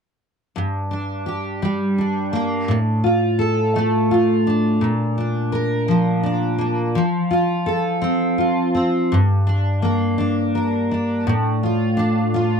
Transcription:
steel-string acoustic guitar
0.56 G2
0.91 D4
1.26 G4
1.62 G3
1.98 D4
2.33 A#3
2.68 A2
3.04 F4
3.39 A4
3.76 A3
4.11 F4
4.47 D4
4.81 A#2
5.18 D4
5.52 A#4
5.88 F3
6.23 D4
6.58 A#3
6.95 F3
7.31 F4
7.66 A4
8.02 C4
8.38 F4
8.75 C4
9.12 G2
9.47 D4
9.82 A#3
10.18 D4
10.55 A#4
10.91 D4
11.27 A2
11.63 F4
11.97 D4
12.34 F4

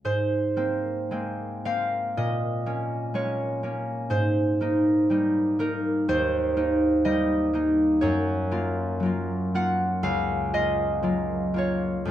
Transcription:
harp
0.05 G#2 C5
0.57 A#3 C4
1.11 G#3 A#3 C4
1.65 A#3 C4 F5
2.17 A#2 D#5
2.66 A#3 C#4
3.14 G#3 A#3 C#4 C#5
3.63 A#3 C#4
4.10 G#2 C5
4.61 A#3 D#4
5.10 G3 A#3 D#4
5.59 A#3 D#4 A#4
6.08 D#2 C5
6.57 A#3 D#4
7.05 G3 A#3 D#4 D#5
7.53 A#3 D#4
8.01 F#2 C#5
8.51 A#3 F4
9.00 F#3 A#3
9.06 F4
9.54 A#3 F4 F#5
10.03 C#2 F5
10.53 A#3 F4 D#5
11.03 F#3 A#3 F4
11.54 A#3 F4
11.58 C#5
12.05 F2

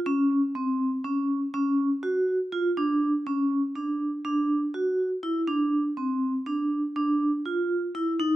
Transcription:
vibraphone
0.06 C#4
0.55 C4
1.05 C#4
1.54 C#4
2.03 F#4
2.52 F4
2.77 D4
3.27 C#4
3.76 D4
4.25 D4
4.74 F#4
5.23 E4
5.48 D4
5.97 C4
6.46 D4
6.96 D4
7.45 F4
7.95 E4
8.20 D#4

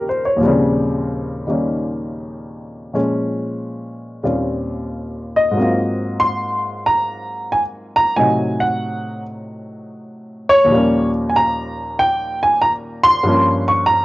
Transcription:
grand piano
Already playing: D#2 A#2 C#3 D#3 F3 G3 A#3 C4 C#4 A#4
0.09 C5
0.25 C#5
0.36 D#2 A#2
0.41 F3 G3
0.46 C#3 C4
1.47 D#3 G3 A#3 C#4 D#4
2.93 A#2 F3 G#3 C#4
4.23 D#2 A#2 G3 C4 C#4 F4
5.36 D#5
5.51 G#2 F#3
5.57 A#3 C4
5.62 F4
6.20 C6
6.86 A#5
7.52 G#5
7.96 A#5
8.16 A2 C3 F#3 D#4 G#5
8.60 F#5
10.49 C#5
10.64 D#2 A#2
10.69 F3 G3
10.74 A#3 C#4
11.30 G#5
11.36 A#5
11.99 G5
12.43 G#5
12.62 A#5
13.04 C6
13.23 G2 F3 A#3
13.29 C#4
13.68 C#6
13.86 A#5

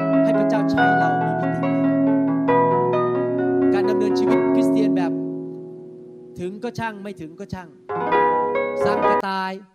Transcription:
harp
Already playing: C#3 E3 G#3 C#4 E4 E5 F#5 G#5 A#5
0.13 C#4
0.34 G#3
0.56 E3
0.77 B2 F#5
1.00 E3
1.21 A3
1.43 C#4
1.63 E4 C#5
1.84 C#4
2.07 A3
2.27 E3
2.48 B2 B4
2.71 F#3
2.93 B3 D#5
3.15 C#4
3.38 F#4
3.61 C#4
3.84 B3
4.10 F#3
4.27 C#3 E3 A#3
4.31 C#4 C#5
7.89 G#2
7.95 F3
8.00 B3
8.06 D#4
8.12 F4 G#4 B4
8.55 C#5
8.80 G#2
8.86 F3
8.91 B3
8.97 D#4
9.02 G#4 B4 D#5

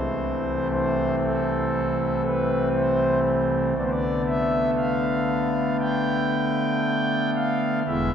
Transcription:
pipe organ
Already playing: C2 C3 E3 A3 C4 C5
0.72 C5
1.24 A4
2.26 B4
2.76 C5
3.77 D3 A3 B3 D5
3.85 C5
3.91 D5
4.28 E5
4.78 F5
5.80 G5
7.36 F5
7.88 E1 E2 G#3 B3 E4 E5

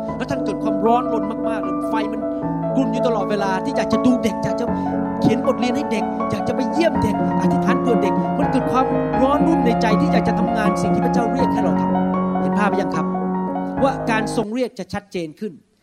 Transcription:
grand piano
Already playing: A3 C#4 E5 A5 C#6
0.08 G#1 B5
0.30 E5
0.35 B3 D4
0.48 B5
0.60 B3 D4
0.67 E5
0.85 B3 D4 D6
1.05 E5
1.11 B3 D4
1.23 B5
1.37 B3 D4
1.44 E5
1.63 B3 D4 D6
1.83 E5
1.89 B3 D4
2.03 B5
2.17 B3 D4
2.22 E5
2.42 A1 A5
2.63 E5
2.70 A3 C#4
2.82 A5
2.95 A3 C#4
3.00 E5
3.20 A3 C#4 C#6
3.39 E5
3.44 A3 C#4
3.56 A5
3.68 A3 C#4
3.74 E5
3.92 A3 C#4 C#6
4.10 E5
4.17 A3 C#4
4.30 A5
4.44 A3 C#4
4.49 E5
4.67 F#1 A5
4.86 F#5
4.92 A3 C#4
5.05 A5
5.19 A3 C#4
5.25 F#5
5.44 A3 C#4 C#6
5.63 F#5
5.70 A3 C#4
5.83 A5
5.95 A3 C#4
6.01 F#5
6.20 A3 C#4 C#6
6.40 F#5
6.46 A3 C#4
6.58 A5
6.70 A3 C#4
6.76 F#5
6.95 F#1 A#5
7.14 F5
7.19 F3 C#4
7.31 A#5
7.44 F3 C#4
7.51 F5
7.68 F3 C#4 C#6
7.87 F5
7.94 F3 C#4
8.05 A#5
8.17 F3 C#4
8.24 F5
8.42 G#1 G#5
8.61 D#5
8.66 D#3 C4
8.79 G#5
8.91 D#3 C4
8.95 D#5
9.13 C#2 G#5
9.33 F5
9.40 F3 C#4
9.52 G#5
9.65 F3 C#4
9.70 F5
9.90 F3 C#4 C#6
10.09 F5
10.15 F3 C#4
10.27 G#5
10.41 F3 C#4
10.47 F5
10.65 F3 C#4 C#6
10.84 F5
10.90 F3 C#4
11.02 G#5
11.15 F3 C#4
11.22 F5
11.39 F#1 A#5
11.57 F#5
11.63 F#3 C#4
11.76 A#5
11.89 F#3 C#4
11.95 F#5
12.14 F#3 C#4 C#6
12.35 F#5
12.40 F#3 C#4
12.53 A#5
12.67 F#3 C#4
12.73 F#5
12.94 F#3 C#4 C#6
13.14 F#5
13.21 F#3 C#4
13.34 A#5
13.48 F#3 C#4
13.55 F#5
13.77 G#1 G#5
14.00 D#5
14.07 D#3 C4
14.21 G#5
14.36 D#3 C4

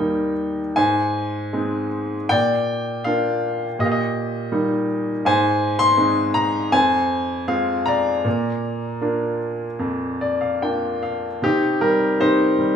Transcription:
grand piano
Already playing: D#2 G3 A#3 A#4 G5
0.00 D#4
0.76 G#2 C5 G#5
1.53 G#3 C4 D#4
2.29 A#2 D5 G5
3.04 A#3 D4 F4 F5
3.79 A#2 G4 D#5
3.86 F5
3.92 D#5
4.52 G3 A#3 D#4
5.25 G#2 C5 G#5
5.79 C6
5.97 G#3 C4 D#4
6.34 A#5
6.72 F2 C5 G#5
7.48 G#3 C4 F4 F5
7.86 D5 A#5
8.25 A#2
9.01 A#3 D4 F4
9.79 F2
10.21 D5
10.41 F5
10.62 A#3 D4 F4 G5
11.03 F5
11.42 C3 C4 D#4 G4
11.81 G3 A#4
12.20 C3 D#4 G4 C5
12.58 G3

